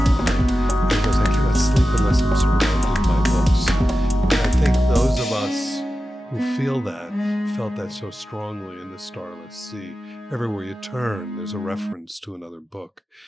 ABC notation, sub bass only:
X:1
M:4/4
L:1/8
Q:"Swing 16ths" 1/4=141
K:G#m
V:1 name="Sub bass" clef=bass
G,,, F,,,4 G,,,3 | G,,,3 G,,,3 G,,,2- | G,,, F,,,4 B,,,2 G,,, | z8 |
z8 | z8 | z8 |]